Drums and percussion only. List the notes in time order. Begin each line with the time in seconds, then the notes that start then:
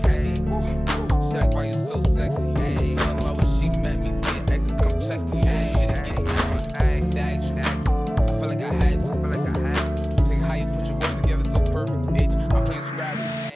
0.04 kick, closed hi-hat
0.36 closed hi-hat
0.88 clap, closed hi-hat
1.10 kick, closed hi-hat
1.31 closed hi-hat
1.41 kick
1.52 closed hi-hat
1.73 closed hi-hat
2.05 kick, closed hi-hat
2.57 closed hi-hat
2.78 closed hi-hat
3.00 clap, closed hi-hat
3.10 closed hi-hat
3.21 closed hi-hat, open hi-hat
3.28 closed hi-hat
3.35 closed hi-hat
3.42 kick, closed hi-hat
3.74 closed hi-hat
4.26 clap, closed hi-hat
4.48 kick, closed hi-hat
4.69 closed hi-hat
4.79 kick
4.90 closed hi-hat
5.11 closed hi-hat
5.43 kick, closed hi-hat
5.74 kick
5.95 closed hi-hat
6.17 closed hi-hat
6.27 clap
6.38 clap, closed hi-hat
6.48 closed hi-hat
6.59 closed hi-hat, open hi-hat
6.64 closed hi-hat
6.70 closed hi-hat
6.75 closed hi-hat
6.80 kick, closed hi-hat
7.12 closed hi-hat
7.65 clap, closed hi-hat
7.86 kick, closed hi-hat
8.07 closed hi-hat
8.17 kick
8.28 closed hi-hat
8.49 closed hi-hat
8.81 kick, closed hi-hat
9.34 closed hi-hat
9.55 closed hi-hat
9.76 clap, closed hi-hat
9.86 closed hi-hat
9.97 closed hi-hat, open hi-hat
10.04 closed hi-hat
10.11 closed hi-hat
10.18 kick, closed hi-hat
10.50 closed hi-hat
11.03 clap, closed hi-hat
11.24 kick, closed hi-hat
11.45 closed hi-hat
11.55 kick
11.66 closed hi-hat
11.87 closed hi-hat
12.19 kick, closed hi-hat
12.51 kick